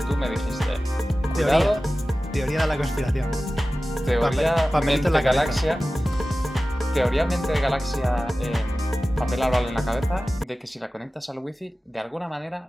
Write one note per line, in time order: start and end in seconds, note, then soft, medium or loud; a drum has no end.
0.00 0.82 A#4 loud
0.00 2.05 C5 medium
0.00 2.05 G5 medium
0.00 2.06 D#6 loud
0.00 cross-stick medium
0.00 cabasa medium
0.11 0.24 C4 medium
0.11 0.46 C4 medium
0.11 0.46 D#4 medium
0.11 0.46 G4 medium
0.11 kick loud
0.11 high conga loud
0.11 cabasa medium
0.24 high conga loud
0.24 cabasa soft
0.36 0.46 C2 loud
0.36 kick medium
0.36 cross-stick medium
0.36 open hi-hat medium
0.50 0.83 C4 medium
0.50 0.83 D#4 medium
0.50 0.83 G4 medium
0.50 high conga medium
0.50 low conga loud
0.50 cabasa medium
0.60 kick loud
0.60 cross-stick medium
0.60 clap loud
0.60 cabasa medium
0.74 1.05 C2 loud
0.74 0.85 F4 medium
0.74 cabasa soft
0.85 0.98 C4 medium
0.85 0.98 D#4 medium
0.85 0.98 G4 loud
0.85 open hi-hat medium
0.99 1.05 G3 loud
0.99 cross-stick medium
0.99 cabasa medium
1.10 1.42 C2 loud
1.10 kick loud
1.10 high conga loud
1.10 cabasa medium
1.24 1.34 C4 loud
1.24 1.41 C4 medium
1.24 1.41 D#4 medium
1.24 1.42 G4 loud
1.24 cross-stick medium
1.24 low conga medium
1.24 cabasa soft
1.34 1.42 C5 medium
1.34 open hi-hat medium
1.34 high conga medium
1.49 2.00 G1 loud
1.49 cross-stick medium
1.49 cabasa medium
1.60 1.79 C4 medium
1.60 1.79 D#4 medium
1.60 1.79 G4 medium
1.60 kick loud
1.60 clap loud
1.60 cabasa medium
1.73 1.84 F4 medium
1.73 cabasa soft
1.84 1.98 A#3 medium
1.84 cross-stick medium
1.84 open hi-hat medium
1.84 high conga medium
1.84 low conga loud
1.98 2.06 A#1 medium
1.98 cabasa medium
2.09 2.22 G3 medium
2.09 2.45 A#3 medium
2.09 2.45 D4 medium
2.09 2.45 F4 medium
2.09 6.02 A#4 medium
2.09 8.00 G5 medium
2.09 6.02 F6 loud
2.09 kick loud
2.09 cross-stick medium
2.09 high conga loud
2.09 cabasa medium
2.23 high conga loud
2.23 cabasa soft
2.34 2.44 G1 loud
2.34 2.46 G3 medium
2.34 kick medium
2.34 open hi-hat medium
2.48 2.81 A#3 medium
2.48 2.81 D4 medium
2.48 2.81 F4 medium
2.48 cross-stick medium
2.48 low conga loud
2.48 cabasa medium
2.59 kick loud
2.59 clap loud
2.59 cabasa medium
2.73 3.03 G1 loud
2.73 2.83 C4 medium
2.73 cross-stick medium
2.73 cabasa soft
2.83 2.96 A#3 medium
2.83 2.96 D4 medium
2.83 2.96 F4 loud
2.83 open hi-hat medium
2.97 3.03 D3 loud
2.97 cross-stick medium
2.97 cabasa medium
3.08 3.41 G1 loud
3.08 kick loud
3.08 cabasa medium
3.22 3.33 G3 loud
3.22 3.40 A#3 medium
3.22 3.40 D4 medium
3.22 3.40 F4 medium
3.22 cabasa soft
3.33 3.41 G4 medium
3.33 cross-stick medium
3.33 open hi-hat medium
3.33 high conga medium
3.47 3.98 D1 loud
3.47 high conga medium
3.47 cabasa medium
3.58 3.77 A#3 medium
3.58 3.77 D4 medium
3.58 3.77 F4 medium
3.58 kick loud
3.58 cross-stick medium
3.58 clap loud
3.58 cabasa medium
3.72 3.82 C4 medium
3.72 low conga loud
3.72 cabasa soft
3.83 3.96 F3 medium
3.83 open hi-hat medium
3.97 4.05 F1 medium
3.97 cross-stick medium
3.97 cabasa medium
4.08 4.20 G3 medium
4.08 4.43 A#3 medium
4.08 4.43 D4 medium
4.08 4.43 F4 medium
4.08 kick loud
4.08 high conga loud
4.08 cabasa medium
4.21 cross-stick medium
4.21 high conga loud
4.21 cabasa soft
4.32 4.42 G1 loud
4.32 4.45 G3 medium
4.32 kick medium
4.32 open hi-hat medium
4.46 4.79 A#3 medium
4.46 4.79 D4 medium
4.46 4.79 F4 medium
4.46 cross-stick medium
4.46 high conga medium
4.46 low conga loud
4.46 cabasa medium
4.57 kick loud
4.57 clap loud
4.57 cabasa medium
4.71 5.02 G1 loud
4.71 4.81 C4 medium
4.71 cabasa soft
4.82 4.95 A#3 medium
4.82 4.95 D4 medium
4.82 4.95 F4 loud
4.82 cross-stick medium
4.82 open hi-hat medium
4.96 5.02 D3 loud
4.96 cabasa medium
5.07 5.39 G1 loud
5.07 kick loud
5.07 cross-stick medium
5.07 high conga loud
5.07 cabasa medium
5.21 5.31 G3 loud
5.21 5.38 A#3 medium
5.21 5.38 D4 medium
5.21 5.38 F4 loud
5.21 low conga medium
5.21 cabasa soft
5.31 open hi-hat medium
5.31 high conga loud
5.45 5.76 G1 loud
5.45 5.67 A#3 medium
5.45 5.51 C4 medium
5.45 5.67 D4 medium
5.45 5.67 F4 loud
5.45 cross-stick medium
5.45 cabasa medium
5.56 5.70 G3 medium
5.56 kick loud
5.56 clap loud
5.56 cabasa medium
5.70 5.79 A#3 loud
5.70 5.79 D4 medium
5.70 5.80 F4 medium
5.70 5.79 F4 loud
5.70 cross-stick loud
5.70 high tom medium
5.70 cabasa soft
5.80 5.94 A#3 medium
5.80 5.94 D4 medium
5.80 5.94 F4 loud
5.80 open hi-hat medium
5.80 mid tom medium
5.80 high conga medium
5.80 low conga loud
5.95 6.26 C2 loud
5.95 cross-stick medium
5.95 mid tom medium
5.95 cabasa medium
6.06 6.18 C4 medium
6.06 6.41 C4 medium
6.06 6.41 D#4 medium
6.06 6.41 G4 medium
6.06 9.99 C5 medium
6.06 6.58 C5 loud
6.06 9.99 D#6 medium
6.06 kick loud
6.06 crash medium
6.06 high conga loud
6.06 cabasa medium
6.20 cross-stick loud
6.20 high conga loud
6.20 cabasa soft
6.31 6.41 C2 loud
6.31 6.43 C4 medium
6.31 kick medium
6.31 open hi-hat medium
6.44 6.78 C4 medium
6.44 6.78 D#4 medium
6.44 6.78 G4 medium
6.44 cross-stick medium
6.44 low conga loud
6.44 cabasa medium
6.55 6.80 A#4 loud
6.55 kick loud
6.55 clap loud
6.55 cabasa medium
6.69 7.00 C2 loud
6.69 6.75 G3 medium
6.69 cabasa soft
6.80 6.93 C4 medium
6.80 6.93 D#4 medium
6.80 6.93 G4 loud
6.80 7.32 A#4 loud
6.80 cross-stick loud
6.80 open hi-hat medium
6.94 7.00 G3 loud
6.94 cabasa medium
7.05 7.38 C2 loud
7.05 kick loud
7.05 cross-stick medium
7.05 cabasa medium
7.19 7.29 C4 loud
7.19 7.37 C4 medium
7.19 7.37 D#4 medium
7.19 7.37 G4 medium
7.19 cabasa soft
7.30 7.80 G4 loud
7.30 7.38 C5 medium
7.30 open hi-hat medium
7.30 high conga medium
7.43 7.95 G1 loud
7.43 cross-stick loud
7.43 high conga medium
7.43 cabasa medium
7.55 7.74 C4 medium
7.55 7.74 D#4 medium
7.55 7.74 G4 medium
7.55 kick loud
7.55 clap loud
7.55 cabasa medium
7.68 7.79 F4 medium
7.68 cross-stick loud
7.68 low conga loud
7.68 cabasa soft
7.80 7.93 A#3 medium
7.80 8.50 G4 medium
7.80 open hi-hat medium
7.94 8.01 A#1 medium
7.94 cross-stick medium
7.94 cabasa medium
8.04 8.17 C4 medium
8.04 8.40 C4 medium
8.04 8.40 D#4 medium
8.04 8.40 G4 medium
8.04 10.01 F5 medium
8.04 kick loud
8.04 high conga loud
8.04 cabasa medium
8.18 high conga loud
8.18 cabasa soft
8.29 8.39 C2 loud
8.29 8.42 C4 medium
8.29 kick medium
8.29 cross-stick loud
8.29 open hi-hat medium
8.42 8.76 C4 medium
8.42 8.76 D#4 medium
8.42 8.76 G4 medium
8.42 high conga medium
8.42 low conga loud
8.42 cabasa medium
8.54 kick loud
8.54 cross-stick medium
8.54 clap loud
8.54 cabasa medium
8.68 8.99 C2 loud
8.68 8.74 G3 medium
8.68 cabasa soft
8.79 8.92 C4 medium
8.79 8.92 D#4 medium
8.79 8.91 D#4 medium
8.79 8.92 G4 loud
8.79 open hi-hat medium
8.93 8.99 G3 loud
8.93 cross-stick loud
8.93 cabasa medium
9.03 9.36 C2 medium
9.03 kick loud
9.03 high conga loud
9.03 cabasa medium
9.16 9.35 C4 medium
9.16 9.28 C4 loud
9.16 9.35 D#4 medium
9.16 9.35 G4 loud
9.16 cross-stick loud
9.16 low conga loud
9.16 cabasa soft
9.28 9.36 C5 medium
9.28 open hi-hat medium
9.28 high conga loud
9.42 9.93 G1 loud
9.42 cross-stick medium
9.42 cabasa medium
9.53 9.72 C4 medium
9.53 9.72 D#4 medium
9.53 9.72 G4 medium
9.53 kick loud
9.53 clap loud
9.53 cabasa medium
9.67 9.77 F4 medium
9.67 cabasa soft
9.78 9.91 A#3 medium
9.78 cross-stick loud
9.78 open hi-hat medium
9.78 high conga medium
9.78 low conga loud
9.92 10.00 A#1 medium
9.92 cabasa medium
10.02 10.15 G3 medium
10.02 10.38 A#3 medium
10.02 10.38 D4 medium
10.02 10.38 F4 medium
10.02 10.43 A#4 medium
10.02 10.43 G5 medium
10.02 10.43 F6 loud
10.02 kick loud
10.02 cross-stick medium
10.02 high conga loud
10.02 cabasa medium
10.16 high conga loud
10.16 cabasa soft
10.27 10.37 G1 loud
10.27 10.40 G3 medium
10.27 kick medium
10.27 open hi-hat medium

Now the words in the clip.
tú me dijiste, cuidado... Teoría de la conspiración. Teoría mente de galaxia. Teoría mente de galaxia en papel árbol en la cabeza de que si la conectas al wifi, de alguna manera